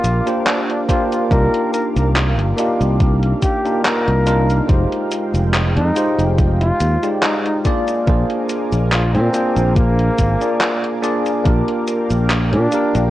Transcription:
Already playing: A#3 D4 F4 G4 A#4 F5 G5 D6
0.04 A#1, closed hi-hat, cabasa
0.26 A#3 D4 F4 G4 C5, closed hi-hat, cabasa
0.47 D4, clap, closed hi-hat, cabasa
0.70 D4, closed hi-hat
0.89 A#3 D4 F4 G4 C5, kick, closed hi-hat, cabasa
1.12 F4, closed hi-hat, cabasa
1.30 C2 A#3 D4 D#4 F4 G4 A#4, kick, closed hi-hat, cabasa
1.54 closed hi-hat
1.73 A#4, closed hi-hat, cabasa
1.96 C2 A#4, closed hi-hat, cabasa
2.16 clap, closed hi-hat, cabasa
2.38 G1, closed hi-hat
2.56 A#3 D4 D#4 F4 G4, closed hi-hat, cabasa
2.80 C2, closed hi-hat, cabasa
3.00 kick, closed hi-hat, cabasa
3.23 closed hi-hat
3.42 G4, kick, closed hi-hat, cabasa
3.64 A#3 D4 D#4 F4 A#4, closed hi-hat, cabasa
3.84 A#4, clap, closed hi-hat, cabasa
4.08 C2, closed hi-hat
4.26 A#3 D4 D#4 F4 A#4, closed hi-hat, cabasa
4.50 closed hi-hat, cabasa
4.67 F1 G#3 D#4 F4 G4 C5 G5, kick, closed hi-hat, cabasa
4.92 closed hi-hat
5.12 closed hi-hat, cabasa
5.34 F1, closed hi-hat, cabasa
5.54 clap, closed hi-hat, cabasa
5.76 F2 D#4, closed hi-hat
5.94 G#3 D#4 F4 G4 C5, closed hi-hat, cabasa
6.18 F1, closed hi-hat, cabasa
6.38 kick, closed hi-hat, cabasa
6.60 F4, closed hi-hat
6.80 D#2, closed hi-hat, cabasa
7.03 G#3 D#4 F4 G4 D5, closed hi-hat, cabasa
7.22 D#4, clap, closed hi-hat, cabasa
7.46 D#4, closed hi-hat
7.65 A#3 D4 F4 G#4 A#4 D5 G#5 D6, kick, closed hi-hat, cabasa
7.88 closed hi-hat, cabasa
8.06 A#1 A#3 D4 F4 G#4 C5, kick, closed hi-hat, cabasa
8.30 closed hi-hat
8.49 closed hi-hat, cabasa
8.72 A#1, closed hi-hat, cabasa
8.92 F4, clap, closed hi-hat, cabasa
9.15 A#2 C4, closed hi-hat
9.33 A#3 D4 F4 G#4 C5, closed hi-hat, cabasa
9.56 A#1, closed hi-hat, cabasa
9.76 A#3, kick, closed hi-hat, cabasa
9.99 closed hi-hat
10.18 G#1, kick, closed hi-hat, cabasa
10.40 A#3 D4 F4 G#4 D5, closed hi-hat, cabasa
10.61 clap, closed hi-hat, cabasa
10.84 closed hi-hat
11.02 A#3 D4 F4 G#4 D5, closed hi-hat, cabasa
11.26 closed hi-hat, cabasa
11.44 A#1 A#3 D4 F4 G4 A#4 F5 G5, kick, closed hi-hat, cabasa
11.68 closed hi-hat
11.88 closed hi-hat, cabasa
12.10 A#1, closed hi-hat, cabasa
12.30 clap, closed hi-hat, cabasa
12.53 A#2 D4, closed hi-hat
12.71 A#3 D4 F4 G4 A#4, closed hi-hat, cabasa
12.95 A#1, closed hi-hat, cabasa

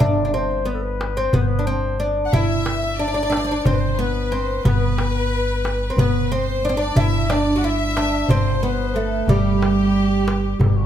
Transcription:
0.00 G1 D4 D5, darbuka dum
0.25 D4
0.34 C4 C5
0.51 darbuka ka
0.65 B3 B4, darbuka ka
0.75 A4
0.83 B4
1.01 darbuka tek
1.17 C4 C5
1.33 G1 B3 B4, darbuka dum
1.41 C5
1.48 B4
1.59 D4
1.66 C4 C5, darbuka ka
2.00 D4, darbuka ka
2.26 F#5
2.33 G1 E4 E5, darbuka dum
2.66 darbuka tek
2.83 E5, darbuka ka
2.99 D4 D5
3.08 D4
3.14 D4
3.23 D4
3.30 D4 E5, darbuka tek
3.37 D4 D5
3.44 D4 C5
3.51 D4
3.56 D5
3.65 G1 C4 C5, darbuka dum
3.74 B4
3.80 C5
3.97 B3 B4, darbuka ka
4.31 C4 C5, darbuka ka
4.65 G1 B3 B4, darbuka dum
4.98 darbuka tek
5.15 darbuka ka
5.65 darbuka tek
5.90 C4
5.97 G1 B3 B4, darbuka dum
6.31 C4 C5, darbuka ka
6.64 D4 D5, darbuka ka
6.69 C4
6.77 D4 D5
6.96 G1 E4 E5, darbuka dum
7.30 D4 D5, darbuka tek
7.46 darbuka ka
7.56 F#4 F#5
7.64 E4 E5
7.97 D4, darbuka tek
8.28 G1 C4 C5, darbuka dum
8.63 B3 B4, darbuka ka
8.96 A3 A4, darbuka ka
9.28 G1 G3 G4, darbuka dum
9.62 darbuka tek
9.79 darbuka ka
9.96 darbuka ka
10.28 darbuka tek
10.59 G1 A4, darbuka dum
10.67 G4
10.76 F#4

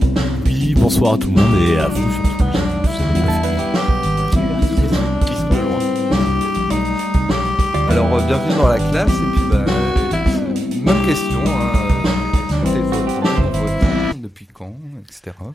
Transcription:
Already playing: G3 B3 C4 E4
0.01 C2, kick, closed hi-hat
0.16 C2, snare
0.45 kick, closed hi-hat
0.60 A1, closed hi-hat
0.75 G3 B3 C4 E4, kick, closed hi-hat
1.05 closed hi-hat
1.20 closed hi-hat
1.34 C2 G3 A#3 D4 D#4 G4, snare
1.43 E4
1.50 C2, closed hi-hat
1.66 closed hi-hat
1.79 A#1, closed hi-hat
1.90 D4
1.95 B1 G3 A3 D#4 D5, closed hi-hat
2.24 kick, closed hi-hat
2.39 C2 B3, kick, closed hi-hat
2.54 B1 D4, snare
2.69 closed hi-hat
2.84 E4, kick, closed hi-hat
2.98 D2, snare, closed hi-hat
3.13 E2 G3 B3 D4 F4, closed hi-hat
3.21 F#5
3.28 A4
3.43 D4 B4, closed hi-hat
3.59 B3 G4, closed hi-hat
3.74 G4, snare
3.88 B1, kick
4.03 G#1, closed hi-hat
4.17 closed hi-hat
4.32 A1 G3 B3 C4 E4, kick, closed hi-hat
4.62 kick, closed hi-hat
4.77 C2, kick, closed hi-hat
4.92 C2 D4, snare
5.21 kick, closed hi-hat
5.36 A1, closed hi-hat
5.49 G3 C4 E4 B4, kick, closed hi-hat
5.54 C4
5.80 closed hi-hat
5.95 closed hi-hat
6.10 C2 G3 A#3 D#4 G4, snare
6.18 E4
6.25 C2, closed hi-hat
6.41 closed hi-hat
6.54 A#1, closed hi-hat
6.69 B1 G3 A3 D#4 D5, closed hi-hat
6.85 closed hi-hat
6.99 closed hi-hat
7.14 C2, kick, closed hi-hat
7.29 B1 G4, snare
7.45 closed hi-hat
7.59 kick, closed hi-hat
7.74 D2 F4 D5, closed hi-hat
7.88 E2 G3 B3 D4 E4 B4 F#5, closed hi-hat
8.04 B3 G4
8.19 closed hi-hat
8.34 closed hi-hat
8.49 D4, snare
8.63 B1, kick, closed hi-hat
8.78 G#1, closed hi-hat
8.92 closed hi-hat
9.05 A1 G3 B3 C4 E4 G4, kick, closed hi-hat
9.37 kick, closed hi-hat
9.52 C2, kick, closed hi-hat
9.66 C2 F#4, snare
9.96 kick, closed hi-hat
10.11 A1 E4, closed hi-hat
10.24 G3 B3 C4 E4, kick, closed hi-hat
10.56 closed hi-hat
10.71 closed hi-hat
10.84 C2 G3 A#3 D4 E4 G4, snare
11.16 muted fingered electric bass stroke, closed hi-hat
11.30 C2, closed hi-hat
11.43 B1 G3 A3 D#4 D5, closed hi-hat
11.60 closed hi-hat
11.74 kick, closed hi-hat
11.89 C2, kick, closed hi-hat
12.04 B1 D#4, snare
12.33 kick, closed hi-hat
12.49 D2 D4, snare, closed hi-hat
12.62 A1 G3 C4 E4 B4, closed hi-hat
12.92 A3 F#4, closed hi-hat
13.07 B3 G4, closed hi-hat
13.22 C4 G4 A4, snare
13.36 F#1 E4 C5, kick
13.53 G#1 E4, closed hi-hat
13.67 closed hi-hat
13.81 A1 G3 B3 C4 D4, kick, crash
13.89 E4

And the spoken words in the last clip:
Oui, bonsoir à tout le monde et à vous surtout. J'ai, vous ai même pas fait de bisous. Moi, j'ai eu un bisous bisou. bisous Bisous de loin. Alors euh, bienvenue dans la classe et puis bah euh, même question hein, euh, est-ce que t'es votant non votant depuis quand etc